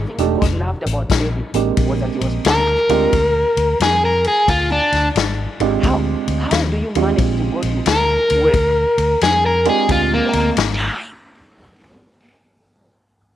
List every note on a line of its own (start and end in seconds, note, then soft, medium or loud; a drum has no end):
0.18 0.34 E1 loud
0.18 0.40 A3 medium
0.18 0.40 D4 medium
0.18 0.40 D#4 medium
0.18 0.40 G4 medium
0.18 closed hi-hat medium
0.42 0.72 F1 medium
0.42 kick loud
0.42 snare soft
0.42 closed hi-hat medium
0.86 1.02 A1 loud
0.86 closed hi-hat medium
1.10 1.40 A#1 medium
1.10 kick medium
1.10 snare loud
1.10 closed hi-hat medium
1.54 1.70 A1 medium
1.54 2.41 G#3 medium
1.54 2.41 A#3 medium
1.54 2.41 C4 medium
1.54 2.41 D4 medium
1.54 2.41 G4 medium
1.54 closed hi-hat medium
1.77 2.07 A#1 medium
1.77 kick loud
1.77 ride medium
2.21 2.37 A#1 medium
2.21 ride medium
2.45 2.75 D2 medium
2.45 3.77 A#4 loud
2.45 snare loud
2.45 ride medium
2.89 3.05 D2 medium
2.89 3.11 G#3 medium
2.89 3.11 C4 medium
2.89 3.11 D4 medium
2.89 3.11 F4 medium
2.89 3.11 G4 medium
2.89 ride medium
3.13 3.43 D2 medium
3.13 kick loud
3.13 ride medium
3.57 3.73 D2 medium
3.57 ride medium
3.80 4.26 F2 medium
3.80 4.03 G#4 medium
3.80 snare loud
3.80 ride medium
4.05 4.26 A#4 medium
4.24 4.49 G#4 medium
4.24 ride medium
4.48 4.78 D2 medium
4.48 4.71 F4 loud
4.48 kick loud
4.48 ride medium
4.72 5.07 D4 medium
4.92 5.08 D2 medium
4.92 snare soft
4.92 ride medium
5.15 5.45 G#1 loud
5.15 snare loud
5.15 ride medium
5.60 5.76 G#1 medium
5.60 6.47 G#3 medium
5.60 6.47 C4 medium
5.60 6.47 D4 medium
5.60 6.47 F4 medium
5.60 6.47 G4 medium
5.60 ride medium
5.83 6.13 D2 medium
5.83 kick loud
5.83 ride medium
6.28 6.44 D2 medium
6.28 ride medium
6.51 6.81 D#2 medium
6.51 snare loud
6.51 ride medium
6.95 7.11 D#2 medium
6.95 7.82 G#3 medium
6.95 7.82 C4 medium
6.95 7.82 D4 medium
6.95 7.82 F4 medium
6.95 7.82 G4 medium
6.95 ride medium
7.18 7.48 A#1 medium
7.18 kick loud
7.18 ride medium
7.62 7.79 A#1 medium
7.62 ride medium
7.86 8.16 D2 medium
7.86 9.19 A#4 loud
7.86 snare loud
7.86 ride medium
8.30 8.47 D2 medium
8.30 ride medium
8.54 8.84 D2 medium
8.54 kick loud
8.54 ride medium
8.98 9.14 D2 medium
8.98 ride medium
9.21 9.67 F2 medium
9.21 9.44 G#4 medium
9.21 snare medium
9.21 ride medium
9.46 9.67 A#4 loud
9.65 10.52 G#3 medium
9.65 10.53 C4 medium
9.65 10.53 D4 medium
9.65 10.53 F4 medium
9.65 10.53 G4 medium
9.65 ride medium
9.69 9.90 G#4 medium
9.89 10.19 D2 loud
9.89 10.12 F4 medium
9.89 kick loud
9.89 ride medium
10.14 10.49 A#3 medium
10.33 10.50 D2 medium
10.33 ride medium
10.57 10.87 G#1 medium
10.57 snare loud
10.57 ride medium